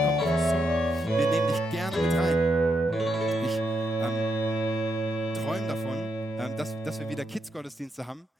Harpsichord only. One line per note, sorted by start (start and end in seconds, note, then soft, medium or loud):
0.00 0.20 D2 medium
0.00 0.19 D4 soft
0.00 0.20 F#4 soft
0.00 0.20 A4 soft
0.19 1.90 C#4 soft
0.19 1.90 E4 soft
0.19 1.91 A4 soft
0.23 1.03 E2 soft
1.07 1.92 A2 soft
1.92 2.88 D4 soft
1.92 2.89 E4 soft
1.92 2.90 G#4 soft
1.97 2.89 E2 soft
2.93 7.08 A2 soft
3.00 7.16 A3 soft
3.07 7.22 C#4 soft
3.14 7.30 E4 soft
3.21 7.37 A4 soft
3.28 7.44 E5 soft